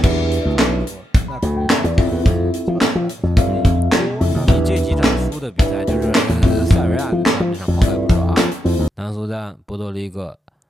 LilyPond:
<<
  \new Staff \with { instrumentName = "Tine electric piano" } { \time 4/4 \key e \phrygian \tempo 4 = 108 << { r2 r16 b''8 g''16 e''16 d''8 r16 | r1 | r1 | r1 | } \\ { <d' e' g' b' e''>4. r2 <c' e' f' a' e''>8~ | <c' e' f' a' e''>4 r4 <c' f' a' e'' f''>4 r8 <c' e' f' a' e''>8 | <d' e' g' b' e''>4. r8 <d' e' g' b' e''>4 r8 <c' e' f' a' e''>8~ | <c' e' f' a' e''>4 r4 <c' e' f' a' e''>4 r8 <c' e' f' a' c''>8 | } >> }
  \new Staff \with { instrumentName = "Slap bass" } { \clef bass \time 4/4 \key e \phrygian e,8. d,16 b,,8 r4 d,8 r16 e,16 f,16 e,16 | f,8 r16 f16 r16 f16 r16 f,16 g,8 f,8 f16 r16 f,16 dis,16 | e,8. d,16 b,,8 r4 d,8 r16 e,16 f,16 e,16 | f,8 r16 f16 r16 f16 r16 f,16 g,8 f,8 f16 r16 f,16 dis,16 | }
  \new DrumStaff \with { instrumentName = "Drums" } \drummode { \time 4/4 <cymc bd>8 hh8 <hc hh sn>8 hh8 <hh bd>8 hh8 <hc hh sn>16 hh16 <hho bd>8 | <hh bd>8 hh8 <hc hh sn>8 hh8 <hh bd>8 <hh bd>8 <hc hh sn>8 hho8 | <hh bd>8 hh8 <hc hh sn>8 hh8 <hh bd>8 hh16 hh16 <hc hh sn>16 hh16 <hho bd>8 | <hh bd>8 hh8 <hc hh sn>8 hho8 <hh bd>8 <hh bd>8 <hc hh sn>16 hh16 hho8 | }
>>